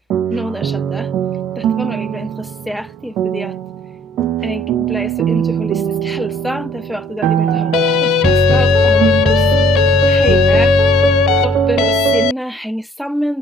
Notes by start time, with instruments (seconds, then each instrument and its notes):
0.10 upright piano F#2
0.62 upright piano C#3
1.13 upright piano F#3
1.64 upright piano A3
3.16 upright piano F#3
4.17 upright piano E2
4.68 upright piano B2
5.19 upright piano E3
5.70 upright piano G3
7.22 upright piano E3 G5
7.48 upright piano F#5
7.73 lead electric guitar B4, upright piano E5
8.24 fingered electric bass F#1, upright piano F#3, lead electric guitar C#5
8.49 upright piano C#3
8.75 upright piano A4
9.00 upright piano A3
9.26 fingered electric bass F#1, upright piano A4, lead electric guitar D5
9.51 upright piano C#4
9.76 upright piano A4, lead electric guitar C#5
10.02 upright piano C#4
10.27 fingered electric bass F#1, upright piano F#3
10.53 upright piano C#4
10.78 upright piano A4
11.03 upright piano C#4
11.28 upright piano A4, lead electric guitar F#5
11.55 upright piano C#4
11.78 upright piano A4, lead electric guitar E5
12.05 upright piano C#4